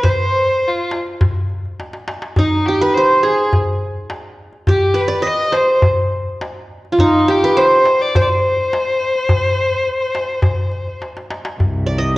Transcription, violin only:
0, 0, Header, 1, 2, 480
1, 0, Start_track
1, 0, Tempo, 577478
1, 50, Time_signature, 4, 2, 24, 8
1, 10121, End_track
2, 0, Start_track
2, 0, Title_t, "Violin"
2, 0, Program_c, 0, 40
2, 0, Note_on_c, 0, 71, 71
2, 77, Note_on_c, 0, 72, 80
2, 89, Note_off_c, 0, 71, 0
2, 559, Note_on_c, 0, 65, 65
2, 572, Note_off_c, 0, 72, 0
2, 785, Note_off_c, 0, 65, 0
2, 1976, Note_on_c, 0, 63, 69
2, 2209, Note_on_c, 0, 67, 68
2, 2221, Note_off_c, 0, 63, 0
2, 2341, Note_on_c, 0, 71, 80
2, 2353, Note_off_c, 0, 67, 0
2, 2440, Note_on_c, 0, 72, 76
2, 2453, Note_off_c, 0, 71, 0
2, 2686, Note_on_c, 0, 68, 68
2, 2698, Note_off_c, 0, 72, 0
2, 2928, Note_off_c, 0, 68, 0
2, 3909, Note_on_c, 0, 67, 67
2, 4157, Note_on_c, 0, 71, 70
2, 4169, Note_off_c, 0, 67, 0
2, 4382, Note_on_c, 0, 75, 79
2, 4394, Note_off_c, 0, 71, 0
2, 4626, Note_on_c, 0, 72, 70
2, 4639, Note_off_c, 0, 75, 0
2, 4859, Note_off_c, 0, 72, 0
2, 5821, Note_on_c, 0, 63, 78
2, 6072, Note_on_c, 0, 67, 74
2, 6084, Note_off_c, 0, 63, 0
2, 6304, Note_on_c, 0, 72, 77
2, 6317, Note_off_c, 0, 67, 0
2, 6665, Note_on_c, 0, 74, 70
2, 6677, Note_off_c, 0, 72, 0
2, 6782, Note_on_c, 0, 72, 74
2, 6794, Note_off_c, 0, 74, 0
2, 6832, Note_on_c, 0, 74, 60
2, 6844, Note_off_c, 0, 72, 0
2, 6892, Note_on_c, 0, 72, 80
2, 6905, Note_off_c, 0, 74, 0
2, 9171, Note_off_c, 0, 72, 0
2, 10121, End_track
0, 0, End_of_file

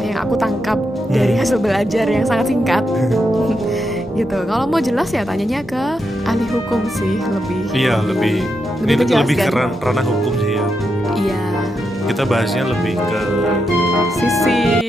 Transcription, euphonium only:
0, 0, Header, 1, 2, 480
1, 0, Start_track
1, 0, Key_signature, -3, "major"
1, 0, Tempo, 480769
1, 224, Time_signature, 2, 2, 24, 8
1, 14785, End_track
2, 0, Start_track
2, 0, Title_t, "Euphonium"
2, 0, Program_c, 0, 58
2, 120, Note_on_c, 0, 55, 65
2, 171, Note_off_c, 0, 55, 0
2, 231, Note_on_c, 0, 60, 78
2, 562, Note_off_c, 0, 60, 0
2, 590, Note_on_c, 0, 58, 71
2, 643, Note_off_c, 0, 58, 0
2, 712, Note_on_c, 0, 60, 77
2, 1043, Note_off_c, 0, 60, 0
2, 1074, Note_on_c, 0, 62, 75
2, 1181, Note_off_c, 0, 62, 0
2, 1187, Note_on_c, 0, 60, 79
2, 1632, Note_off_c, 0, 60, 0
2, 1888, Note_on_c, 0, 63, 83
2, 1946, Note_off_c, 0, 63, 0
2, 2017, Note_on_c, 0, 62, 87
2, 2124, Note_off_c, 0, 62, 0
2, 2130, Note_on_c, 0, 60, 85
2, 2472, Note_off_c, 0, 60, 0
2, 2504, Note_on_c, 0, 62, 80
2, 2595, Note_off_c, 0, 62, 0
2, 2601, Note_on_c, 0, 60, 89
2, 3058, Note_off_c, 0, 60, 0
2, 3087, Note_on_c, 0, 57, 89
2, 3430, Note_off_c, 0, 57, 0
2, 3463, Note_on_c, 0, 60, 76
2, 3518, Note_off_c, 0, 60, 0
2, 3579, Note_on_c, 0, 56, 79
2, 3916, Note_off_c, 0, 56, 0
2, 3941, Note_on_c, 0, 53, 61
2, 3996, Note_off_c, 0, 53, 0
2, 4058, Note_on_c, 0, 51, 68
2, 5461, Note_off_c, 0, 51, 0
2, 6452, Note_on_c, 0, 63, 76
2, 8335, Note_off_c, 0, 63, 0
2, 8373, Note_on_c, 0, 65, 70
2, 8823, Note_off_c, 0, 65, 0
2, 8857, Note_on_c, 0, 67, 73
2, 9304, Note_off_c, 0, 67, 0
2, 9337, Note_on_c, 0, 65, 77
2, 9785, Note_off_c, 0, 65, 0
2, 9817, Note_on_c, 0, 68, 83
2, 10738, Note_off_c, 0, 68, 0
2, 10776, Note_on_c, 0, 67, 77
2, 11223, Note_off_c, 0, 67, 0
2, 11254, Note_on_c, 0, 65, 82
2, 12176, Note_off_c, 0, 65, 0
2, 12218, Note_on_c, 0, 63, 84
2, 12858, Note_off_c, 0, 63, 0
2, 13178, Note_on_c, 0, 68, 91
2, 13625, Note_off_c, 0, 68, 0
2, 13658, Note_on_c, 0, 65, 91
2, 14139, Note_on_c, 0, 63, 82
2, 14154, Note_off_c, 0, 65, 0
2, 14613, Note_off_c, 0, 63, 0
2, 14619, Note_on_c, 0, 68, 98
2, 14785, Note_off_c, 0, 68, 0
2, 14785, End_track
0, 0, End_of_file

